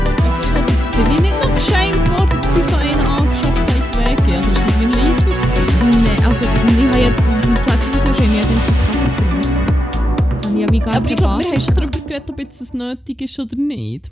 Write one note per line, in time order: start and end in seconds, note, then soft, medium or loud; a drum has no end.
0.00 0.12 D1 loud
0.00 0.14 G3 medium
0.00 4.14 G4 medium
0.00 2.14 B4 medium
0.00 0.14 D5 loud
0.06 0.12 D4 medium
0.06 0.12 D5 medium
0.06 cross-stick medium
0.06 closed hi-hat soft
0.18 4.14 E3 medium
0.18 0.45 E3 loud
0.18 0.28 B3 loud
0.18 0.45 E4 loud
0.18 4.14 E4 medium
0.18 0.28 B4 medium
0.18 kick loud
0.18 cross-stick medium
0.18 closed hi-hat soft
0.31 0.41 E5 medium
0.31 0.41 E6 medium
0.43 0.62 E1 loud
0.43 0.50 E4 loud
0.43 0.50 E5 medium
0.43 open hi-hat loud
0.56 1.53 E3 medium
0.56 1.53 B3 medium
0.56 0.62 E4 medium
0.56 1.53 E4 loud
0.56 0.62 E5 medium
0.56 cross-stick medium
0.56 closed hi-hat soft
0.68 0.75 B4 medium
0.68 0.75 B5 medium
0.68 kick loud
0.68 snare loud
0.68 closed hi-hat soft
0.81 0.85 E5 loud
0.81 0.85 E6 medium
0.93 1.12 E1 medium
0.93 1.20 D3 loud
0.93 1.20 D4 medium
0.93 1.00 G4 medium
0.93 1.00 G5 medium
0.93 open hi-hat loud
1.06 1.16 E5 medium
1.06 1.16 E6 medium
1.06 cross-stick medium
1.06 closed hi-hat soft
1.18 1.22 B3 medium
1.18 1.22 B4 medium
1.18 kick loud
1.18 closed hi-hat soft
1.31 1.58 D3 loud
1.31 1.58 D4 medium
1.31 1.37 G5 medium
1.31 1.37 G6 medium
1.43 1.62 E1 loud
1.43 1.53 G4 medium
1.43 1.53 G5 medium
1.43 cross-stick medium
1.43 open hi-hat loud
1.43 low conga medium
1.56 1.63 E3 loud
1.56 1.63 B3 medium
1.56 1.60 E4 medium
1.56 1.63 E4 loud
1.56 1.60 E5 medium
1.56 closed hi-hat soft
1.68 1.95 E3 loud
1.68 1.78 B3 loud
1.68 1.95 E4 loud
1.68 1.78 B4 medium
1.68 kick loud
1.68 snare loud
1.68 closed hi-hat soft
1.81 1.91 E5 medium
1.81 1.91 E6 medium
1.93 2.12 D1 loud
1.93 2.00 E4 loud
1.93 2.00 E5 medium
1.93 cross-stick medium
1.93 open hi-hat loud
2.06 2.12 E4 medium
2.06 2.12 E5 medium
2.06 closed hi-hat soft
2.06 low conga loud
2.18 8.14 A4 medium
2.18 2.25 B4 medium
2.18 2.25 B5 medium
2.18 kick loud
2.18 closed hi-hat soft
2.31 2.35 E5 loud
2.31 2.35 E6 medium
2.31 cross-stick medium
2.31 low conga loud
2.43 2.62 E1 loud
2.43 2.70 C#3 loud
2.43 2.70 C#4 loud
2.43 2.50 G4 medium
2.43 2.50 G5 medium
2.43 open hi-hat loud
2.56 3.53 E3 medium
2.56 3.53 B3 medium
2.56 3.53 E4 loud
2.56 2.66 E5 medium
2.56 2.66 E6 medium
2.56 closed hi-hat soft
2.56 low conga medium
2.68 2.72 B3 medium
2.68 2.72 B4 medium
2.68 kick loud
2.68 snare loud
2.68 closed hi-hat soft
2.81 3.08 C#3 loud
2.81 3.08 C#4 medium
2.81 2.87 G5 medium
2.81 2.87 G6 medium
2.81 cross-stick medium
2.93 3.12 E1 medium
2.93 3.03 G4 medium
2.93 3.03 G5 medium
2.93 open hi-hat loud
3.06 3.10 E4 medium
3.06 3.10 E5 medium
3.06 closed hi-hat soft
3.18 3.45 B2 loud
3.18 3.28 B3 loud
3.18 3.45 B3 loud
3.18 3.28 B4 medium
3.18 kick loud
3.18 cross-stick medium
3.18 closed hi-hat soft
3.31 3.41 E5 medium
3.31 3.41 E6 medium
3.43 3.62 E1 medium
3.43 3.50 E4 loud
3.43 3.50 E5 medium
3.43 open hi-hat loud
3.43 low conga medium
3.56 3.63 E3 loud
3.56 3.63 B3 medium
3.56 3.62 E4 medium
3.56 3.63 E4 loud
3.56 3.62 E5 medium
3.56 open hi-hat medium
3.68 3.75 B4 medium
3.68 3.75 B5 medium
3.68 kick loud
3.68 cross-stick medium
3.68 snare loud
3.68 closed hi-hat soft
3.81 3.85 E5 loud
3.81 3.85 E6 medium
3.93 4.12 D1 loud
3.93 4.00 G4 medium
3.93 4.00 G5 medium
3.93 open hi-hat loud
4.06 4.16 E5 medium
4.06 4.16 E6 medium
4.06 cross-stick medium
4.06 closed hi-hat soft
4.18 4.45 C#3 loud
4.18 8.14 F#3 medium
4.18 4.22 A3 medium
4.18 4.45 C#4 loud
4.18 8.14 F#4 medium
4.18 4.22 A4 medium
4.18 8.14 C#5 loud
4.18 kick loud
4.18 closed hi-hat soft
4.31 4.37 F#5 medium
4.31 4.37 F#6 medium
4.43 4.62 F#1 loud
4.43 4.53 F#4 medium
4.43 4.53 F#5 medium
4.43 open hi-hat loud
4.56 5.53 F#3 medium
4.56 4.60 C#4 medium
4.56 5.53 C#4 medium
4.56 5.53 F#4 loud
4.56 4.60 C#5 medium
4.56 cross-stick medium
4.56 closed hi-hat soft
4.68 4.78 A3 loud
4.68 4.78 A4 medium
4.68 kick loud
4.68 snare loud
4.68 closed hi-hat soft
4.81 4.91 C#5 medium
4.81 4.91 C#6 medium
4.93 5.12 F#1 medium
4.93 5.20 B2 loud
4.93 5.20 B3 loud
4.93 5.00 C#4 loud
4.93 5.00 C#5 medium
4.93 cross-stick medium
4.93 open hi-hat loud
5.06 5.12 C#4 medium
5.06 5.12 C#5 medium
5.06 closed hi-hat soft
5.18 5.25 A4 medium
5.18 5.25 A5 medium
5.18 kick loud
5.18 closed hi-hat soft
5.31 5.58 B2 loud
5.31 5.58 B3 medium
5.31 5.35 C#5 loud
5.31 5.35 C#6 medium
5.43 5.62 F#1 loud
5.43 5.50 F#4 medium
5.43 5.50 F#5 medium
5.43 cross-stick medium
5.43 open hi-hat loud
5.43 low conga medium
5.56 5.63 F#3 medium
5.56 5.63 C#4 medium
5.56 5.63 F#4 loud
5.56 5.66 C#5 medium
5.56 5.66 C#6 medium
5.56 closed hi-hat soft
5.68 5.95 C#3 loud
5.68 5.72 A3 medium
5.68 5.95 C#4 loud
5.68 5.72 A4 medium
5.68 kick loud
5.68 snare loud
5.68 closed hi-hat soft
5.81 5.87 F#5 medium
5.81 5.87 F#6 medium
5.81 cross-stick medium
5.93 6.12 E1 loud
5.93 6.03 F#4 medium
5.93 6.03 F#5 medium
5.93 open hi-hat loud
6.06 6.10 C#4 medium
6.06 6.10 C#5 medium
6.06 closed hi-hat soft
6.06 low conga loud
6.18 6.28 A3 loud
6.18 6.28 A4 medium
6.18 kick loud
6.18 closed hi-hat soft
6.31 6.41 C#5 medium
6.31 6.41 C#6 medium
6.31 cross-stick soft
6.31 low conga medium
6.43 6.62 F#1 loud
6.43 6.70 A2 loud
6.43 6.70 A3 loud
6.43 6.50 C#4 loud
6.43 6.50 C#5 medium
6.43 open hi-hat loud
6.56 7.53 F#3 medium
6.56 6.62 C#4 medium
6.56 7.53 C#4 medium
6.56 7.53 F#4 loud
6.56 6.62 C#5 medium
6.56 closed hi-hat soft
6.56 low conga medium
6.68 6.75 A4 medium
6.68 6.75 A5 medium
6.68 kick loud
6.68 cross-stick medium
6.68 snare loud
6.68 closed hi-hat soft
6.81 7.08 A2 loud
6.81 7.08 A3 medium
6.81 6.85 C#5 loud
6.81 6.85 C#6 medium
6.93 7.12 F#1 medium
6.93 7.00 F#4 medium
6.93 7.00 F#5 medium
6.93 open hi-hat loud
7.06 7.16 C#5 medium
7.06 7.16 C#6 medium
7.06 closed hi-hat soft
7.18 7.45 B2 medium
7.18 7.22 A3 medium
7.18 7.45 B3 loud
7.18 7.22 A4 medium
7.18 kick loud
7.18 cross-stick medium
7.18 closed hi-hat soft
7.31 7.37 F#5 medium
7.31 7.37 F#6 medium
7.43 7.62 F#1 loud
7.43 7.53 F#4 medium
7.43 7.53 F#5 medium
7.43 open hi-hat loud
7.43 low conga medium
7.56 7.60 C#4 medium
7.56 7.60 C#5 medium
7.56 cross-stick medium
7.56 open hi-hat medium
7.68 7.78 A3 loud
7.68 7.78 A4 medium
7.68 kick loud
7.68 snare loud
7.68 closed hi-hat soft
7.81 7.91 C#5 medium
7.81 7.91 C#6 medium
7.81 snare soft
7.93 8.12 F#1 loud
7.93 8.00 C#4 loud
7.93 8.00 C#5 medium
7.93 open hi-hat loud
8.06 8.12 C#4 medium
8.06 8.12 C#5 medium
8.06 cross-stick medium
8.06 closed hi-hat soft
8.18 12.14 B3 medium
8.18 8.22 B3 medium
8.18 12.14 D4 medium
8.18 8.45 D4 loud
8.18 10.16 F#4 medium
8.18 kick loud
8.18 crash medium
8.18 downlifter medium
8.31 8.37 F#5 medium
8.43 8.62 B1 loud
8.43 8.53 F#4 medium
8.43 open hi-hat loud
8.43 low conga medium
8.56 8.60 D4 medium
8.68 8.78 B3 loud
8.68 kick loud
8.81 8.91 D5 medium
8.93 9.12 B1 medium
8.93 9.20 C#4 medium
8.93 9.00 D4 loud
8.93 open hi-hat loud
9.06 9.12 D4 medium
9.06 low conga medium
9.18 9.25 B4 medium
9.18 kick loud
9.31 9.58 C#4 medium
9.31 9.35 D5 loud
9.43 9.62 B1 medium
9.43 9.50 F#4 medium
9.43 open hi-hat loud
9.56 9.66 D5 medium
9.68 9.72 B3 medium
9.68 9.95 D4 loud
9.68 kick loud
9.68 low conga medium
9.81 9.87 F#5 medium
9.93 10.12 A1 loud
9.93 10.03 F#4 medium
9.93 open hi-hat loud
10.06 10.10 D4 medium
10.18 10.28 B3 loud
10.18 12.16 E4 medium
10.18 kick loud
10.31 10.41 D5 medium
10.31 low conga medium
10.43 10.50 D4 loud
10.43 open hi-hat loud
10.56 10.62 D4 medium
10.68 10.75 B4 medium
10.68 kick loud
10.81 10.85 D5 loud
10.93 11.00 F#4 medium
10.93 open hi-hat loud
10.93 low conga medium
11.06 11.16 D5 medium
11.18 11.22 B3 medium
11.18 kick loud
11.31 11.37 F#5 medium
11.43 11.53 F#4 medium
11.43 open hi-hat loud
11.56 11.60 D4 medium
11.56 open hi-hat medium
11.56 low conga medium
11.68 11.78 B3 loud
11.68 kick loud
11.81 11.91 D5 medium
11.93 12.00 D4 loud
11.93 open hi-hat loud
12.06 12.12 D4 medium